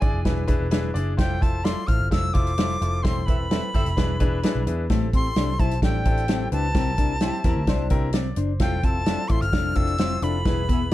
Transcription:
Already playing: flute G#5
0.01 picked electric bass G#1, grand piano D4 E4 G#4 D5, kick, closed hi-hat
0.14 picked electric bass F1
0.25 picked electric bass E1, grand piano D4 E4 G#4 B4, kick, snare, closed hi-hat
0.48 grand piano D4 E4 G#4 B4, kick, closed hi-hat
0.60 picked electric bass E1
0.71 grand piano D4 E4 G#4 B4, snare, closed hi-hat
0.94 picked electric bass F#1, grand piano D4 E4 G#4 D5, closed hi-hat
1.17 picked electric bass F1, grand piano E4 F4 A4 C5, flute G5, kick, snare, closed hi-hat
1.41 grand piano E4 F4 A4 C5, flute A5, kick, closed hi-hat
1.64 grand piano E4 F4 A4 D5, flute C6, snare, closed hi-hat
1.87 picked electric bass A1, grand piano E4 F4 A4 C5, flute F6, kick, closed hi-hat
2.00 picked electric bass G1
2.11 picked electric bass F1, grand piano E4 F4 A4 C5, flute E6, kick, snare, closed hi-hat
2.34 picked electric bass F1, grand piano E4 F4 A4 C5, flute D6, kick, closed hi-hat
2.47 closed hi-hat
2.58 grand piano E4 F4 A4 C5, snare, closed hi-hat
2.81 picked electric bass F1, grand piano E4 F4 A4 C5, closed hi-hat
3.03 picked electric bass E1, grand piano C4 E4 A4 C5, flute C6, kick, snare, closed hi-hat
3.26 grand piano C4 E4 A4 B4, saxophone section C4 A4 E5, flute B5, kick, closed hi-hat
3.51 grand piano C4 E4 A4 B4, saxophone section C4 A4 E5, snare, closed hi-hat
3.74 picked electric bass G1, grand piano C4 E4 A4 C5, saxophone section C4 A4 E5, kick, snare, closed hi-hat
3.86 picked electric bass F1, closed hi-hat
3.97 picked electric bass E1, grand piano D4 E4 G#4 B4, kick, snare, closed hi-hat
4.20 picked electric bass E1, grand piano D4 E4 G#4 B4, kick, closed hi-hat
4.43 grand piano D4 E4 G#4 B4, muted picked electric bass stroke, snare, closed hi-hat
4.55 picked electric bass B1
4.67 picked electric bass E2, grand piano D4 E4 G#4 B4, closed hi-hat
4.90 picked electric bass A1, clean electric guitar A3, grand piano C4 E4 G4 A4, kick, snare, closed hi-hat
5.13 clean electric guitar C4, grand piano C4 E4 G4 A4, flute C6, kick, closed hi-hat
5.36 picked electric bass C2, grand piano C4 E4 G4 A4, clean electric guitar D4, snare, closed hi-hat
5.59 picked electric bass B1, grand piano C4 E4 G4 C5, clean electric guitar E4, flute A5, kick, closed hi-hat
5.71 closed hi-hat
5.82 picked electric bass A1, grand piano C4 E4 G4 A4, clean electric guitar D4, flute G5, kick, snare, closed hi-hat
6.05 picked electric bass A1, grand piano C4 E4 G4 A4, kick, closed hi-hat
6.17 closed hi-hat
6.28 clean electric guitar C4, grand piano C4 E4 G4 A4, snare, closed hi-hat
6.52 picked electric bass C#2, grand piano C4 E4 G4 B4, clean electric guitar D4, flute A5, closed hi-hat
6.74 picked electric bass C2, grand piano C4 E4 G4 A#4, clean electric guitar C4, kick, snare, closed hi-hat
6.97 grand piano C4 E4 G4 A#4, clean electric guitar D4, kick, closed hi-hat
7.20 grand piano C4 E4 G4 C5, clean electric guitar E4, snare, closed hi-hat
7.44 picked electric bass E2, grand piano C4 E4 G4 A#4, clean electric guitar E4, kick, snare, closed hi-hat
7.56 picked electric bass D2
7.67 picked electric bass C2, grand piano C4 E4 G4 C5, clean electric guitar D4, kick, snare, closed hi-hat
7.90 picked electric bass C2, grand piano C4 E4 G4 A#4, kick, closed hi-hat
8.13 clean electric guitar C4, grand piano D5, snare, closed hi-hat
8.36 picked electric bass F#1, clean electric guitar D4, grand piano C5, closed hi-hat
8.60 picked electric bass F1, grand piano C4 E4 F4 A4, clean electric guitar F4, flute G5, kick, snare, closed hi-hat
8.83 clean electric guitar C4, grand piano C4 E4 F4 A4, flute A5, kick, closed hi-hat
9.06 grand piano C4 E4 F4 A4, clean electric guitar D4, snare, closed hi-hat
9.28 picked electric bass A1, grand piano C4 E4 F4 A4, clean electric guitar E4, flute C6 D6, kick, closed hi-hat
9.41 picked electric bass G1, flute F6, closed hi-hat
9.52 picked electric bass F1, grand piano C4 E4 F4 A4, clean electric guitar D4, kick, snare, closed hi-hat
9.75 picked electric bass F1, grand piano C4 E4 F4 A4, flute E6, kick, closed hi-hat
9.87 closed hi-hat
9.98 grand piano C4 E4 F4 C5, clean electric guitar C4, snare, closed hi-hat
10.22 picked electric bass F1, grand piano C4 E4 F4 A4, clean electric guitar D4, flute B5, closed hi-hat
10.45 picked electric bass E1, grand piano B3 E4 G#4 B4, clean electric guitar E4, kick, snare, closed hi-hat
10.68 grand piano B3 E4 G#4 B4, clean electric guitar B3, saxophone section B3 G#4 E5, kick, closed hi-hat

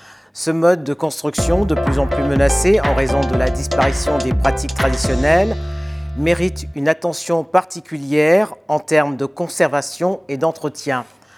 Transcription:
1.38 fm bass D2, upright piano F4 C5 D5 E5, kick
1.52 snare
1.76 upright piano F4 C5 D5 E5, closed hi-hat
1.87 kick, clap
2.11 upright piano F4 C5 D5 E5
2.25 closed hi-hat
2.36 fm bass A1, kick
2.49 upright piano G4 A4 C5 G5, closed hi-hat
2.60 snare
2.74 closed hi-hat
2.84 upright piano G4 A4 C5 E5, kick, clap
2.98 closed hi-hat
3.09 fm bass D2, upright piano F4 C5 D5 G5
3.23 snare, closed hi-hat
3.33 upright piano F4 C5 D5 E5, kick
3.47 closed hi-hat
3.57 closed hi-hat
3.71 upright piano F4 C5 D5 E5, closed hi-hat
3.82 kick, clap
3.96 snare
4.06 upright piano F4 C5 D5 E5
4.20 closed hi-hat
4.31 fm bass C2, kick
4.44 upright piano G4 B4 C5 G5, snare, closed hi-hat
4.69 closed hi-hat
4.79 upright piano G4 B4 C5 E5, kick, clap
4.93 closed hi-hat
5.04 fm bass D2, upright piano F4 C5 D5 E5, kick, crash

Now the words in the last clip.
ce mode de construction, de plus en plus menacé en raison de la disparition des pratiques traditionnelles, mérite une attention particulière en termes de conservation et d'entretien.